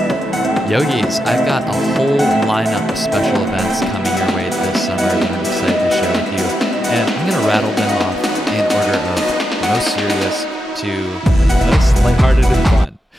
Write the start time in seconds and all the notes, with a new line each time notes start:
Already playing: E3 A4 E5, riser
0.10 A1 C3 A3 C4 E4 C5 E5, kick, closed hi-hat
0.21 closed hi-hat
0.33 A1 A3 C4 E4 C5 F#5, open hi-hat
0.45 A1 A3 C4 E4 C5 E5 G5, closed hi-hat
0.56 A1 A3 C4 E4 C5 E5, kick, closed hi-hat
0.68 closed hi-hat
0.80 A1 A3 C4 E4 C5 F#5, open hi-hat
0.91 closed hi-hat
1.03 A1 A3 C4 E4 C5 E5, kick, closed hi-hat
1.14 E5, closed hi-hat
1.26 A1 A3 C4 E4 C5 D#5 F#5, open hi-hat
1.38 A1 A3 C4 E4 C5 E5, closed hi-hat
1.49 A1 A3 C4 E4 C5 G5, kick, closed hi-hat
1.61 closed hi-hat
1.73 A1 A3 C4 E4 C5 E5, open hi-hat
1.84 closed hi-hat
1.96 A1 A3 E4 C5 E5, kick, closed hi-hat
2.07 closed hi-hat
2.19 A1 A3 C4 E4 C5 F#5 G5, open hi-hat
2.31 A1 A3 C4 E4 C5 E5, closed hi-hat
2.42 A1 A3 C4 E4 C5 E5, kick, closed hi-hat
2.54 closed hi-hat
2.65 A1 A3 C4 E4 C5 E5 F#5, open hi-hat
2.77 E5, closed hi-hat
2.89 A1 A3 C4 E4 C5 E5, kick, closed hi-hat
3.00 E5, closed hi-hat
3.12 A1 A3 C4 E4 C5 G5, open hi-hat
3.24 A1 A3 C4 E4 C5 F#5, closed hi-hat
3.35 kick, closed hi-hat
3.47 A2 A3 C4 E4 C5 F#5, closed hi-hat
3.59 A2 A3 C4 E4 C5 G5, open hi-hat
3.70 closed hi-hat
3.82 E1 B2 E3 G3 B3 E4 G4 B4 E5, kick, snare, closed hi-hat, shaker
3.94 closed hi-hat
4.05 E1 G3 B3 E4 B4 F#5, open hi-hat, shaker
4.17 E1 G3 B3 E4 B4 E5 G5, closed hi-hat, shaker
4.28 E1 G3 B3 E4 B4 E5, kick, snare, closed hi-hat, shaker
4.40 closed hi-hat
4.52 E1 G3 B3 E4 B4 F#5, open hi-hat, shaker
4.63 closed hi-hat, shaker
4.75 E1 G3 B3 E4 B4 E5, kick, snare, closed hi-hat, shaker
4.87 E5, closed hi-hat
4.98 E1 G3 B3 E4 B4 D#5 F#5, open hi-hat, shaker
5.10 E1 G3 B3 E4 B4 E5, closed hi-hat, shaker
5.21 E1 G3 B3 E4 B4 G5, kick, snare, closed hi-hat, shaker
5.33 closed hi-hat
5.45 E1 G3 B3 E4 B4 E5, open hi-hat, shaker
5.56 closed hi-hat, shaker
5.68 E1 G3 B3 E4 B4 D#5 E5, kick, snare, closed hi-hat, shaker
5.80 closed hi-hat
5.91 E1 G3 B3 E4 B4 F#5, open hi-hat, shaker
6.03 E1 G3 B3 E4 B4 E5, closed hi-hat, shaker
6.14 E1 G3 B3 E4 B4 E5, kick, snare, closed hi-hat, shaker
6.26 closed hi-hat
6.38 E1 G3 B3 E4 B4 F#5, open hi-hat, shaker
6.49 closed hi-hat, shaker
6.61 E1 G3 B3 E4 B4 E5, kick, snare, closed hi-hat, shaker
6.72 D#5, closed hi-hat
6.84 E1 G3 B3 E4 B4 F#5, open hi-hat, shaker
6.96 E1 G3 B3 E4 B4 E5, closed hi-hat, shaker
7.07 E2 G3 B3 E4 B4, kick, snare, closed hi-hat, shaker
7.19 closed hi-hat
7.31 E2 G3 B3 E4 B4 E5, open hi-hat, shaker
7.42 closed hi-hat, shaker
7.54 B1 D#3 F#3 B3 D#4 F#4 B4 D#5, kick, snare, closed hi-hat, shaker
7.66 closed hi-hat
7.77 B1 F#3 B3 D#4 B4 F#5, snare, open hi-hat, shaker
7.89 B1 F#3 B3 D#4 B4 D#5 F#5, closed hi-hat, shaker
8.00 B1 F#3 B3 D#4 B4 D#5, kick, snare, closed hi-hat, shaker
8.12 closed hi-hat
8.24 B1 F#3 B3 D#4 B4 F#5, snare, open hi-hat, shaker
8.35 closed hi-hat, shaker
8.47 B1 F#3 B3 D#4 B4 D#5, kick, snare, closed hi-hat, shaker
8.59 D#5, closed hi-hat
8.70 B1 F#3 B3 D#4 B4 D#5 F#5, snare, open hi-hat, shaker
8.82 B1 F#3 B3 D#4 B4 D#5, closed hi-hat, shaker
8.93 B1 F#3 B3 B4 A5, kick, snare, closed hi-hat, shaker
9.05 closed hi-hat
9.17 B1 F#3 B3 D#4 B4 D#5, snare, open hi-hat, shaker
9.28 closed hi-hat, shaker
9.40 B1 F#3 B3 B4 D#5, kick, snare, closed hi-hat, shaker
9.52 snare, closed hi-hat
9.63 B1 F#3 B3 D#4 B4 F#5, snare, open hi-hat, shaker
9.75 B1 F#3 B3 D#4 B4 D#5, snare, closed hi-hat, shaker
9.86 B1 F#3 B3 D#4 B4 D#5, kick, snare, closed hi-hat, shaker
9.98 snare, closed hi-hat
10.10 B1 F#3 B3 D#4 B4 D#5 F#5, snare, open hi-hat, shaker
10.21 D#5, snare, closed hi-hat, shaker
11.26 E1 B2 E3 G3 B3 E4 G4 B4 E5, kick, closed hi-hat, crash, shaker
11.38 closed hi-hat
11.49 E1 G3 B3 E4 B4 F#5, open hi-hat, shaker
11.61 E1 G3 B3 E4 B4 E5, closed hi-hat, shaker
11.73 E1 G3 B3 E4 B4 E5, kick, clap, closed hi-hat, shaker
11.84 closed hi-hat
11.96 E1 G3 B3 E4 B4 F#5, open hi-hat, shaker
12.08 closed hi-hat, shaker
12.19 E1 G3 B3 E4 B4 E5, kick, clap, closed hi-hat, shaker
12.31 closed hi-hat
12.42 E1 G3 B3 E4 B4 F#5, open hi-hat, shaker
12.54 E1 G3 B3 E4 B4 E5, closed hi-hat, shaker
12.66 E1 G3 B3 E4 B4 G5, kick, clap, closed hi-hat, shaker
12.77 closed hi-hat